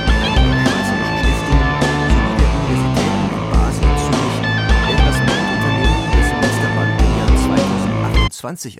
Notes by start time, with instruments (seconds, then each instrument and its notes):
0.07 picked electric bass A1, overdriven electric guitar A2, lead electric guitar A5, kick, open hi-hat
0.24 lead electric guitar A5
0.36 picked electric bass C2, overdriven electric guitar C3, lead electric guitar G5, kick
0.52 lead electric guitar A5
0.65 picked electric bass G1, overdriven electric guitar G2, lead electric guitar A5, snare, open hi-hat
0.94 picked electric bass A1, overdriven electric guitar A2
1.23 picked electric bass A1, overdriven electric guitar A2, kick, open hi-hat
1.51 picked electric bass D2, overdriven electric guitar D3, kick
1.81 picked electric bass D2, overdriven electric guitar D3, snare, open hi-hat
2.10 picked electric bass A1, overdriven electric guitar A2, kick
2.39 picked electric bass A1, overdriven electric guitar A2, kick, open hi-hat
2.67 picked electric bass C2, overdriven electric guitar C3
2.95 picked electric bass G1, overdriven electric guitar G2, snare, open hi-hat
3.24 picked electric bass A1, overdriven electric guitar A2
3.54 picked electric bass A1, overdriven electric guitar A2, kick, open hi-hat
3.83 picked electric bass D2, overdriven electric guitar D3, kick
4.11 picked electric bass A1, overdriven electric guitar A2, snare, open hi-hat
4.40 picked electric bass A1, overdriven electric guitar A2
4.44 lead electric guitar A5
4.58 lead electric guitar G5
4.69 picked electric bass A1, overdriven electric guitar A2, lead electric guitar A5, kick, open hi-hat
4.84 lead electric guitar A5
4.98 picked electric bass C2, overdriven electric guitar C3, lead electric guitar G5, kick
5.15 lead electric guitar A5
5.25 picked electric bass G1, overdriven electric guitar G2, lead electric guitar A5, snare, open hi-hat
5.55 picked electric bass A1, overdriven electric guitar A2
5.84 picked electric bass A1, overdriven electric guitar A2, kick, open hi-hat
6.13 picked electric bass D2, overdriven electric guitar D3, kick
6.41 picked electric bass A1, overdriven electric guitar A2, snare, open hi-hat
6.69 picked electric bass A1, overdriven electric guitar A2
6.99 picked electric bass A1, overdriven electric guitar A2, kick, open hi-hat
7.28 picked electric bass C2, overdriven electric guitar C3, kick
7.56 picked electric bass G1, overdriven electric guitar G2, snare, open hi-hat
7.85 picked electric bass A1, overdriven electric guitar A2
8.14 picked electric bass A1, overdriven electric guitar A2, lead electric guitar C6, kick, open hi-hat